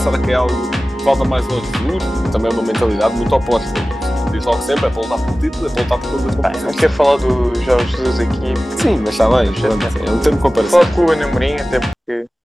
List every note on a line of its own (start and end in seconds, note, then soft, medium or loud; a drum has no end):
0.00 0.54 C#2 loud
0.00 0.21 G#3 medium
0.00 0.21 C4 medium
0.00 0.21 C#4 medium
0.00 0.21 F4 medium
0.00 2.21 G#4 medium
0.00 0.21 A#4 medium
0.00 2.21 A#5 medium
0.00 2.21 C6 medium
0.00 sub drop medium
0.13 closed hi-hat soft
0.13 cabasa medium
0.23 1.97 G#3 medium
0.23 1.97 C4 medium
0.23 1.97 C#4 medium
0.23 1.98 F4 medium
0.23 1.98 A#4 medium
0.23 kick loud
0.23 closed hi-hat medium
0.23 cabasa medium
0.38 cabasa soft
0.49 cross-stick medium
0.49 open hi-hat loud
0.49 open hi-hat medium
0.63 cabasa medium
0.73 kick loud
0.73 snare loud
0.73 clap loud
0.73 closed hi-hat medium
0.73 cabasa medium
0.89 cabasa soft
0.99 closed hi-hat medium
0.99 open hi-hat loud
1.13 1.43 A#1 medium
1.13 closed hi-hat soft
1.13 cabasa medium
1.24 kick loud
1.24 snare loud
1.24 closed hi-hat medium
1.24 cabasa medium
1.38 snare loud
1.38 closed hi-hat medium
1.38 cabasa soft
1.50 1.58 A#2 loud
1.50 snare loud
1.50 closed hi-hat medium
1.50 open hi-hat loud
1.64 1.71 F1 loud
1.64 snare loud
1.64 closed hi-hat medium
1.64 cabasa medium
1.74 kick loud
1.74 snare loud
1.74 clap loud
1.74 closed hi-hat medium
1.74 cabasa medium
1.89 1.96 C#2 loud
1.89 cross-stick medium
1.89 snare soft
1.89 cabasa soft
2.00 2.09 A#1 loud
2.00 2.23 G#3 medium
2.00 2.23 C4 medium
2.00 2.23 C#4 medium
2.00 2.23 F4 medium
2.00 2.23 A#4 loud
2.00 closed hi-hat medium
2.00 open hi-hat loud
2.14 2.21 A#1 loud
2.14 snare soft
2.14 cabasa medium
2.24 2.34 F#1 loud
2.24 6.25 F#3 medium
2.24 3.99 G#3 medium
2.24 3.99 C#4 medium
2.24 3.99 F4 medium
2.24 3.99 F#4 medium
2.24 3.99 A#4 medium
2.24 4.00 F5 medium
2.24 4.00 G#5 medium
2.24 6.25 A#5 medium
2.24 kick loud
2.24 closed hi-hat medium
2.24 cabasa medium
2.39 closed hi-hat soft
2.39 cabasa soft
2.50 cross-stick medium
2.50 closed hi-hat medium
2.50 open hi-hat loud
2.65 cabasa medium
2.75 kick loud
2.75 snare loud
2.75 clap loud
2.75 closed hi-hat medium
2.75 cabasa medium
2.90 closed hi-hat soft
2.90 cabasa soft
3.01 closed hi-hat medium
3.01 open hi-hat loud
3.15 3.44 F#1 medium
3.15 cabasa medium
3.26 kick loud
3.26 closed hi-hat medium
3.26 cabasa medium
3.41 cabasa soft
3.51 3.60 F#1 medium
3.51 closed hi-hat medium
3.51 open hi-hat loud
3.65 3.72 F#1 medium
3.65 cabasa medium
3.76 kick loud
3.76 snare loud
3.76 clap loud
3.76 closed hi-hat medium
3.76 cabasa medium
3.91 cross-stick medium
3.91 snare medium
3.91 cabasa soft
4.01 4.58 B1 loud
4.01 4.24 B3 medium
4.01 4.24 C#4 medium
4.01 4.24 D#4 medium
4.01 4.24 F#4 medium
4.01 4.25 A#4 loud
4.01 6.26 D#5 medium
4.01 closed hi-hat medium
4.01 open hi-hat loud
4.16 closed hi-hat soft
4.16 cabasa medium
4.26 6.00 B3 medium
4.26 6.01 C#4 medium
4.26 6.01 D#4 medium
4.26 6.01 F#4 medium
4.26 6.01 A#4 medium
4.26 kick loud
4.26 closed hi-hat medium
4.26 cabasa soft
4.42 cabasa soft
4.52 cross-stick medium
4.52 open hi-hat loud
4.52 open hi-hat medium
4.67 cabasa medium
4.77 kick loud
4.77 snare loud
4.77 clap loud
4.77 closed hi-hat medium
4.77 cabasa medium
4.92 cabasa soft
5.03 closed hi-hat medium
5.03 open hi-hat loud
5.17 5.46 B1 medium
5.17 closed hi-hat soft
5.17 cabasa medium
5.28 kick loud
5.28 closed hi-hat medium
5.28 cabasa medium
5.43 cabasa soft
5.53 5.62 F#1 loud
5.53 closed hi-hat medium
5.53 open hi-hat loud
5.67 5.74 F#1 loud
5.67 cabasa medium
5.78 kick loud
5.78 snare loud
5.78 clap loud
5.78 closed hi-hat medium
5.78 cabasa medium
5.92 5.99 F#1 loud
5.92 cross-stick medium
5.92 snare soft
5.92 cabasa soft
6.03 6.12 F#1 medium
6.03 6.26 B3 medium
6.03 6.26 C#4 medium
6.03 6.26 D#4 medium
6.03 6.26 F#4 medium
6.03 6.26 A#4 medium
6.03 closed hi-hat medium
6.03 open hi-hat loud
6.18 6.24 B1 medium
6.18 snare soft
6.18 cabasa medium
6.28 6.37 A#1 loud
6.28 8.02 G#3 medium
6.28 8.02 C4 medium
6.28 8.02 C#4 medium
6.28 8.03 F4 medium
6.28 10.28 G#4 medium
6.28 8.03 A#4 medium
6.28 10.28 A#5 medium
6.28 8.29 C6 medium
6.28 kick loud
6.28 closed hi-hat medium
6.28 cabasa medium
6.43 closed hi-hat soft
6.43 cabasa soft
6.54 cross-stick medium
6.54 closed hi-hat medium
6.54 open hi-hat loud
6.69 cabasa medium
6.78 kick loud
6.78 snare loud
6.78 clap loud
6.78 closed hi-hat medium
6.78 cabasa medium
6.93 closed hi-hat soft
6.93 cabasa soft
7.04 closed hi-hat medium
7.04 open hi-hat loud
7.18 7.48 A#1 medium
7.18 cabasa medium
7.30 kick loud
7.30 closed hi-hat medium
7.30 cabasa medium
7.44 cabasa soft
7.55 7.63 A#1 medium
7.55 closed hi-hat medium
7.55 open hi-hat loud
7.69 7.76 A#1 medium
7.69 cabasa medium
7.79 kick loud
7.79 snare loud
7.79 clap loud
7.79 closed hi-hat medium
7.79 cabasa medium
7.94 cross-stick medium
7.94 snare medium
7.94 cabasa soft
8.05 8.61 C#2 loud
8.05 8.27 G#3 medium
8.05 8.28 C4 medium
8.05 8.28 C#4 medium
8.05 8.28 F4 medium
8.05 8.28 A#4 medium
8.05 closed hi-hat medium
8.05 open hi-hat loud
8.19 closed hi-hat soft
8.19 cabasa medium
8.30 10.04 G#3 medium
8.30 10.04 C4 medium
8.30 10.04 C#4 medium
8.30 10.04 F4 medium
8.30 10.05 A#4 medium
8.30 10.30 C#6 medium
8.30 kick loud
8.30 closed hi-hat medium
8.30 cabasa medium
8.45 cabasa soft
8.56 cross-stick medium
8.56 open hi-hat loud
8.56 open hi-hat medium
8.70 cabasa medium
8.80 kick loud
8.80 snare loud
8.80 clap loud
8.80 closed hi-hat medium
8.80 cabasa medium
8.96 cabasa soft
9.06 closed hi-hat medium
9.06 open hi-hat medium
9.20 9.49 A#1 medium
9.20 closed hi-hat soft
9.20 cabasa medium
9.31 kick loud
9.31 snare loud
9.31 closed hi-hat medium
9.31 cabasa medium
9.45 snare loud
9.45 closed hi-hat medium
9.45 cabasa soft
9.56 9.65 A#2 loud
9.56 snare loud
9.56 closed hi-hat medium
9.56 open hi-hat loud
9.70 9.77 F1 loud
9.70 snare loud
9.70 closed hi-hat medium
9.70 cabasa medium
9.81 kick loud
9.81 snare loud
9.81 clap loud
9.81 closed hi-hat medium
9.81 cabasa medium
9.96 10.03 C#2 loud
9.96 cross-stick medium
9.96 snare soft
9.96 cabasa soft
10.06 10.15 A#1 loud
10.06 10.29 G#3 medium
10.06 10.29 C4 medium
10.06 10.29 C#4 medium
10.06 10.30 F4 medium
10.06 10.30 A#4 loud
10.06 closed hi-hat medium
10.06 open hi-hat loud
10.21 10.28 A#1 loud
10.21 snare soft
10.21 cabasa medium
10.31 10.41 F#1 loud
10.31 11.93 F#3 medium
10.31 11.93 G#3 medium
10.31 11.93 C#4 medium
10.31 11.93 F4 medium
10.31 11.93 F#4 medium
10.31 11.93 A#4 medium
10.31 11.93 F5 medium
10.31 11.93 G#5 medium
10.31 11.93 A#5 medium
10.31 kick loud
10.31 closed hi-hat medium
10.31 cabasa medium
10.46 closed hi-hat soft
10.46 cabasa soft
10.57 cross-stick medium
10.57 closed hi-hat medium
10.57 open hi-hat loud
10.72 cabasa medium
10.82 kick loud
10.82 snare loud
10.82 clap loud
10.82 closed hi-hat medium
10.82 cabasa medium
10.97 closed hi-hat soft
10.97 cabasa soft
11.08 open hi-hat loud
11.22 11.51 F#1 medium
11.22 cabasa medium
11.33 kick loud
11.33 closed hi-hat medium
11.33 cabasa medium
11.48 cabasa soft
11.58 11.67 F#1 medium
11.58 closed hi-hat medium
11.58 open hi-hat loud
11.72 11.79 F#1 medium
11.72 cabasa medium
11.83 kick loud
11.83 snare loud
11.83 clap loud
11.83 closed hi-hat medium
11.83 cabasa medium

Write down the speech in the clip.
Será que é algo que falta mais ao Jesus? Porque também é uma mentalidade muito oposta. O Jesus diz logo sempre: é para lutar pelo título, é para lutar por todas as Pá, eu não competições. quero falar do Jorge Jesus aqui, Sim, mas está bem, chateado. é um termo de Vou comparação. falar de Ruben Amorim, até porque